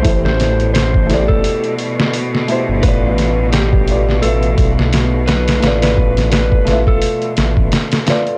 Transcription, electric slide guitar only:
0.00 0.19 C5 medium
0.25 0.70 C5 medium
0.74 1.23 C5 loud
1.28 1.74 A4 medium
2.83 3.47 B4 loud
3.53 4.17 G4 loud
4.22 4.71 A4 loud
5.28 5.77 B4 medium
5.82 6.28 B4 medium
6.32 6.81 B4 medium
6.88 7.33 A4 loud

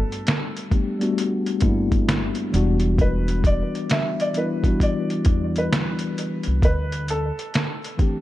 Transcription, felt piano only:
0.00 2.05 A4 medium
3.01 3.42 B4 medium
3.47 3.87 D5 medium
3.92 4.17 E5 medium
4.21 4.35 D5 medium
4.38 4.78 B4 medium
4.83 5.52 D5 medium
5.58 6.60 B4 medium
6.65 7.05 B4 medium
7.10 8.21 A4 medium

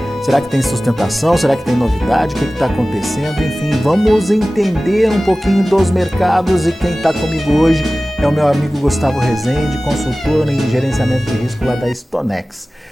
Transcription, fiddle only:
0.00 0.49 B4 loud
0.50 0.65 C#5 medium
0.64 0.98 B4 medium
0.96 1.19 C#5 medium
1.17 1.30 E5 medium
1.31 1.46 C#5 loud
1.48 1.53 A4 medium
1.52 1.65 B4 medium
1.66 2.02 A4 medium
2.00 2.32 B4 medium
2.32 2.36 B4 medium
2.32 2.57 C#5 medium
2.56 2.69 B4 medium
2.67 3.25 A4 loud
3.23 3.39 F#5 medium
3.37 3.73 D#5 loud
3.72 3.95 E5 medium
3.93 4.08 F#5 loud
4.07 4.28 E5 medium
4.62 4.68 D#5 medium
4.75 5.09 C#5 medium
5.08 5.31 F5 medium
5.29 5.43 G#5 medium
5.42 5.64 F5 medium
5.99 6.14 C#5 medium
6.13 6.46 B4 medium
6.47 6.72 C#5 medium
6.71 6.81 E5 loud
6.82 7.05 C#5 loud
7.04 7.40 E5 loud
7.38 8.53 D#5 loud
8.89 9.11 E5 medium
9.10 9.43 G#5 loud
9.44 10.14 F#5 loud
10.13 10.45 E5 loud
10.45 10.82 E5 medium
10.80 11.49 C#5 loud
11.62 11.82 F#5 medium
11.83 11.93 A#5 loud

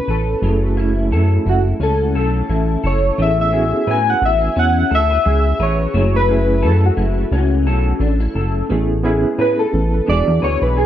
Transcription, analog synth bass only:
0.08 0.36 A1 medium
0.42 1.12 F#1 medium
1.11 1.39 F#2 medium
1.46 1.73 F#1 loud
1.80 2.17 C#2 medium
2.15 2.43 B1 medium
2.50 2.77 A1 medium
2.84 3.12 F#1 medium
3.18 3.74 A1 loud
3.87 4.15 A2 medium
4.22 4.50 A1 medium
4.57 4.84 E2 loud
4.91 5.19 D2 medium
5.26 5.53 C#2 loud
5.60 5.87 A1 medium
5.94 6.64 F#1 loud
6.63 6.91 F#2 loud
6.97 7.25 F#1 medium
7.32 7.67 C#2 medium
7.66 7.94 B1 loud
8.00 8.28 A1 medium
8.35 8.63 F#1 medium
8.70 9.26 A1 loud
9.39 9.66 A2 loud
9.73 10.01 A1 loud
10.08 10.23 E1 loud
10.27 10.40 E2 loud
10.43 10.58 D2 loud
10.62 10.85 B1 medium

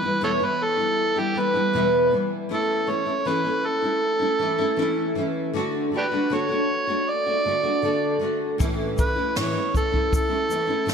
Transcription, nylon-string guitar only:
0.02 0.21 E3 soft
0.02 0.21 G3 soft
0.02 0.22 B3 soft
0.02 0.22 E4 soft
0.21 0.41 E2 medium
0.21 0.41 B2 medium
0.21 0.41 E3 medium
0.21 0.41 G3 medium
0.21 0.40 B3 medium
0.21 0.39 E4 medium
0.40 0.79 E3 soft
0.40 0.78 G3 soft
0.40 0.78 B3 soft
0.40 0.76 E4 soft
0.77 1.18 E3 soft
0.77 1.17 G3 soft
0.77 1.16 B3 soft
0.77 1.15 E4 soft
1.16 1.34 E3 soft
1.16 1.35 G3 soft
1.16 1.36 B3 soft
1.16 1.36 E4 soft
1.35 1.55 E3 medium
1.35 1.55 G3 medium
1.35 1.54 B3 medium
1.35 1.53 E4 medium
1.54 1.73 E3 soft
1.54 1.74 G3 soft
1.54 1.74 B3 medium
1.54 1.74 E4 medium
1.73 2.12 E2 medium
1.73 2.12 B2 medium
1.73 2.10 E3 medium
1.73 2.11 G3 medium
1.73 2.12 B3 medium
1.73 2.13 E4 medium
2.11 2.48 E3 medium
2.11 2.50 G3 medium
2.11 2.50 B3 soft
2.11 2.50 E4 medium
2.49 2.86 E3 medium
2.49 2.88 A3 medium
2.49 2.88 C#4 medium
2.49 2.89 E4 medium
2.87 3.07 E3 medium
2.87 3.08 A3 medium
2.87 3.07 C#4 medium
2.87 3.05 E4 medium
3.06 3.25 A3 soft
3.06 3.26 C#4 soft
3.06 3.26 E4 soft
3.25 3.45 E3 medium
3.25 3.46 A3 medium
3.25 3.45 C#4 medium
3.25 3.43 E4 medium
3.44 3.84 A3 soft
3.44 3.83 C#4 soft
3.44 3.81 E4 soft
3.82 4.22 A3 soft
3.82 4.20 C#4 soft
3.82 4.18 E4 soft
4.19 4.39 A3 soft
4.19 4.41 C#4 soft
4.19 4.40 E4 soft
4.39 4.59 E3 medium
4.39 4.60 A3 medium
4.39 4.59 C#4 medium
4.39 4.57 E4 medium
4.58 4.76 A3 soft
4.58 4.77 C#4 medium
4.58 4.78 E4 medium
4.76 5.14 E3 medium
4.76 5.15 A3 medium
4.76 5.16 C#4 medium
4.76 5.17 E4 medium
5.15 5.53 E3 medium
5.15 5.53 A3 medium
5.15 5.55 C#4 medium
5.15 5.56 E4 medium
5.53 5.91 D3 medium
5.53 5.92 A3 medium
5.53 5.93 D4 medium
5.53 5.94 F#4 medium
5.92 6.12 D3 medium
5.92 6.12 A3 medium
5.92 6.12 D4 medium
5.92 6.10 F#4 medium
6.12 6.30 A3 soft
6.12 6.30 D4 soft
6.12 6.31 F#4 soft
6.30 6.50 D3 medium
6.30 6.50 A3 medium
6.30 6.49 D4 medium
6.30 6.48 F#4 medium
6.49 6.89 A3 soft
6.49 6.88 D4 soft
6.49 6.86 F#4 soft
6.87 7.28 A3 soft
6.87 7.27 D4 soft
6.87 7.25 F#4 soft
7.26 7.45 A3 soft
7.26 7.46 D4 soft
7.26 7.46 F#4 soft
7.45 7.64 D3 soft
7.45 7.65 A3 medium
7.45 7.64 D4 medium
7.45 7.62 F#4 medium
7.63 7.82 A3 soft
7.63 7.83 D4 soft
7.63 7.83 F#4 soft
7.82 8.18 D3 medium
7.82 8.19 A3 medium
7.82 8.20 D4 medium
7.82 8.22 F#4 medium
8.19 8.59 D3 medium
8.19 8.58 A3 medium
8.19 8.60 D4 medium
8.19 8.60 F#4 medium
8.58 8.97 A2 medium
8.58 8.95 E3 medium
8.58 8.96 A3 medium
8.58 8.97 C#4 medium
8.58 8.98 E4 medium
8.96 9.16 E3 medium
8.96 9.17 A3 medium
8.96 9.16 C#4 medium
8.96 9.15 E4 medium
9.16 9.35 A3 soft
9.16 9.36 C#4 soft
9.16 9.35 E4 soft
9.35 9.55 A2 medium
9.35 9.55 E3 medium
9.35 9.55 A3 medium
9.35 9.55 C#4 medium
9.35 9.53 E4 medium
9.54 9.94 A3 soft
9.54 9.92 C#4 soft
9.54 9.91 E4 soft
9.92 10.32 A3 soft
9.92 10.30 C#4 soft
9.92 10.28 E4 medium
10.29 10.49 A3 soft
10.29 10.50 C#4 soft
10.29 10.49 E4 soft
10.49 10.68 E3 soft
10.49 10.69 A3 medium
10.49 10.68 C#4 medium
10.49 10.66 E4 medium
10.67 10.86 A3 soft
10.67 10.87 C#4 soft
10.67 10.87 E4 medium
10.86 10.93 A2 medium
10.86 10.93 E3 medium
10.86 10.93 A3 medium
10.86 10.93 C#4 medium
10.86 10.93 E4 medium

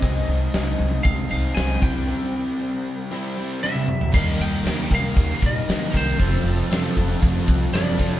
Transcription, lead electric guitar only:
0.00 1.03 D#5 medium
1.03 1.28 F5 loud
1.31 1.58 F5 medium
1.55 1.82 G#5 loud
1.83 3.58 G5 medium
3.63 4.10 E5 loud
4.14 4.21 F5 loud
4.41 4.93 G5 loud
4.95 5.45 F5 loud
5.46 5.97 D#5 medium
5.97 7.45 C5 medium
7.74 8.19 D5 loud

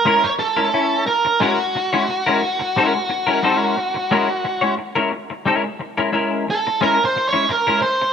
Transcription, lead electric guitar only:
0.00 0.25 A#4 loud
0.24 0.29 C#5 medium
0.39 1.03 A4 loud
1.07 1.41 A#4 medium
1.40 4.74 F#4 medium
6.51 6.81 A4 medium
6.82 7.05 A#4 medium
7.05 7.28 C5 loud
7.28 7.50 C#5 medium
7.49 7.82 A#4 medium
7.82 8.12 C5 medium

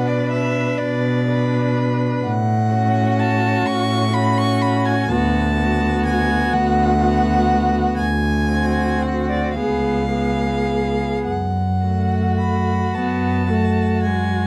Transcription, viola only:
0.00 1.25 D4 soft
1.29 2.23 D4 soft
2.74 4.11 C#4 soft
4.13 5.08 C#4 soft
5.10 5.57 B3 soft
5.60 6.99 B3 soft
7.01 7.97 B3 soft
8.50 9.55 C4 soft
9.58 10.11 B3 soft
10.13 11.26 B3 soft
11.85 12.82 A3 soft
12.96 13.51 B3 soft
13.50 14.07 A3 soft
14.05 14.46 G#3 soft

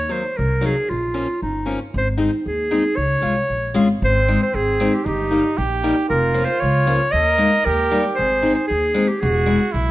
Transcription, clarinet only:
0.00 0.13 C#5 medium
0.11 0.39 C5 medium
0.37 0.67 A#4 medium
0.66 0.91 G#4 medium
0.90 1.41 F4 medium
1.42 1.78 D#4 medium
1.98 2.09 C5 medium
2.47 2.98 G#4 medium
2.97 3.76 C#5 loud
4.05 4.40 C5 loud
4.43 4.57 C5 medium
4.55 4.96 G#4 medium
4.95 5.07 G4 medium
5.08 5.55 G4 medium
6.10 6.47 A#4 loud
6.45 6.61 C5 medium
6.60 7.13 C#5 medium
7.12 7.67 D#5 loud
7.65 8.05 A#4 medium
8.15 8.53 C5 medium
8.55 8.67 C5 medium
8.68 9.10 G#4 medium
9.08 9.23 G4 medium
9.21 9.73 G#4 medium

